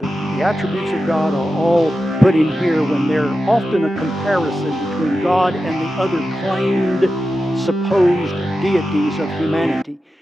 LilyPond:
\new Staff \with { instrumentName = "Overdriven electric guitar" } { \time 4/4 \key g \major \tempo 4 = 122 <g, d g b d' g'>4. <g, d g b d' g'>2 <c g c' e' g'>8~ | <c g c' e' g'>4 <c g c' e' g'>2~ <c g c' e' g'>8 r8 | <g, d g b d' g'>4. <g, d g b d' g'>2 <c g c' e' g'>8~ | <c g c' e' g'>4 <c g c' e' g'>2~ <c g c' e' g'>8 r8 |
<g, d g b d' g'>4. <g, d g b d' g'>2 <c g c' e' g'>8 | }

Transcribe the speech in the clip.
the, the attributes of God are all put in here when they're often a comparison between God and the other claimed supposed deities of humanity.